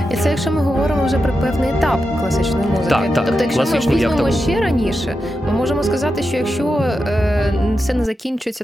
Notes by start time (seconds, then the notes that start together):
Already playing: G3 G#3
0.16 F2 F3 G#3 G#4
0.36 F3
0.56 F2
0.75 F2 F3 G#3 G#4 G5, taiko
0.94 F2 G3 G#3 G4
1.14 D#2 D#3 A#3 G4 F5, taiko
1.33 D#2 D#3 G3 A#3 D#4
1.53 D#2 D#3 A#3 D#4
1.72 D#2 D#3 A#3 G4, taiko
1.92 D#2 G3 D#4
2.11 D#2 D#3 A#3 D#4
2.30 D#2 D#3 A#3 G4, taiko
2.50 D#2 G3 D#4
2.69 D#2 D#3 A#3 G4 D#5
2.89 D#2 D#3 G3 A#3 D#4
3.08 D#2 D#3 A#3 D#4
3.27 D#2 D#3 A#3 G4
3.48 D#3
3.67 D#2
3.86 D#2 D#3 A#3 G4 D5, taiko
4.05 D#2 G3 D#4
4.25 F2 F3 G#3 G4 G#4 C5, taiko
4.45 F2 F3 G3 C4 G4
4.64 F2 F3 F4
4.84 F2 F3 G#3 G#4, taiko
5.03 F2 G3 G#3 F4 G4
5.23 F2 F3 F4
5.42 F2 F3 G#3 G#4, taiko
5.62 F2 G3 F4 G4
5.81 F2 F3 G#3 G#4
6.01 F2 F3 G3 C4 G4
6.20 F2 F3 F4
6.39 F2 F3 G#3 G#4
6.59 F3, taiko high
6.78 F2, taiko high
6.98 F2 F3 G#3 G#4, taiko low-mid
7.17 F2 G3 G#3 G4, taiko low
7.37 C2 C3 D4 G4 C5, taiko
7.56 C2 G3 D4 F4 A#4
7.76 C2
7.94 C2 D4 G4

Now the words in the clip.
І це якщо ми говоримо вже про певний етап класичної музики. Так, так, тобто, якщо ми візьмемо ще раніше, ми можемо сказати, що якщо це не закінчується